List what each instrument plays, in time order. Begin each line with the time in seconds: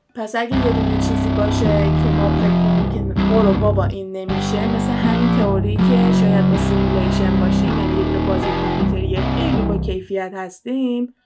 0.52 fingered electric bass C1, distorted electric guitar C2 G2 C3
1.64 fingered electric bass D#1, distorted electric guitar D#2 A#2 D#3
2.40 fingered electric bass F1, distorted electric guitar F2 C3 F3
2.78 fingered electric bass C1, distorted electric guitar C2 G2
3.15 fingered electric bass C1, distorted electric guitar C2 G2 C3
3.53 fingered electric bass C1, distorted electric guitar C2 G2
4.28 fingered electric bass G1, distorted electric guitar G2 D3 G3
5.04 fingered electric bass A#1, distorted electric guitar A#2 F3 A#3
5.42 fingered electric bass C1, distorted electric guitar C2 G2
5.78 fingered electric bass F#1, distorted electric guitar F#2 C#3 F#3
6.53 fingered electric bass C1, distorted electric guitar C2 G2 C3
7.67 fingered electric bass D#1, distorted electric guitar D#2 A#2 D#3
8.42 fingered electric bass F1, distorted electric guitar F2 C3 F3
8.80 fingered electric bass C1, distorted electric guitar C2 G2
9.16 fingered electric bass C1, distorted electric guitar C2 G2 C3
9.54 fingered electric bass C1, distorted electric guitar C2 G2